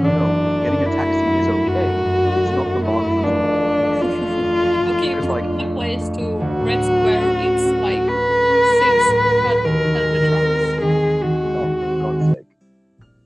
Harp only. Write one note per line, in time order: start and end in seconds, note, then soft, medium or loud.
0.05 3.27 F#1 soft
0.25 0.64 F#2 soft
0.46 1.05 A3 soft
0.66 1.25 F#2 soft
0.86 2.24 D4 soft
1.06 1.45 A3 soft
1.26 1.64 F#2 soft
1.46 1.84 A3 soft
1.65 2.04 F#2 soft
1.85 2.44 A3 soft
2.05 2.64 F#2 soft
2.25 4.01 D4 soft
2.45 2.84 A3 soft
2.65 3.03 F#2 soft
2.85 3.62 A3 soft
3.04 3.27 F#2 soft
3.23 6.43 F1 soft
3.43 3.81 F2 soft
3.63 4.21 A3 soft
3.83 4.41 F2 soft
4.02 5.39 D4 soft
4.22 4.61 A3 soft
4.42 4.82 F2 soft
4.62 5.01 A3 soft
4.83 5.21 F2 soft
5.02 5.59 A3 soft
5.22 5.79 F2 soft
5.41 9.31 D4 soft
5.60 6.00 A3 soft
5.80 6.19 F2 soft
6.01 7.00 A3 soft
6.21 6.44 F2 soft
6.41 9.68 D2 soft
6.61 9.07 A2 soft
6.81 8.87 F#3 soft
7.02 7.88 A3 soft
7.21 7.64 C#4 soft
7.43 11.33 F#4 soft
7.65 8.08 C#4 soft
7.89 8.29 A3 soft
8.09 8.48 C#4 soft
8.30 8.68 A3 soft
8.49 9.68 C#4 soft
8.69 9.68 A3 soft
8.88 9.25 F#3 soft
9.08 9.44 A2 soft
9.26 12.34 F#3 soft
9.45 9.68 A2 soft
9.64 12.34 D#2 soft
9.84 10.21 D#3 soft
10.03 10.60 G#3 soft
10.22 10.80 D#3 soft
10.41 11.81 C4 soft
10.61 11.01 G#3 soft
10.82 11.22 D#3 soft
11.02 11.42 G#3 soft
11.23 11.61 D#3 soft
11.43 11.99 G#3 soft
11.63 12.19 D#3 soft
11.82 12.34 C4 soft
12.00 12.34 G#3 soft
12.20 12.34 D#3 soft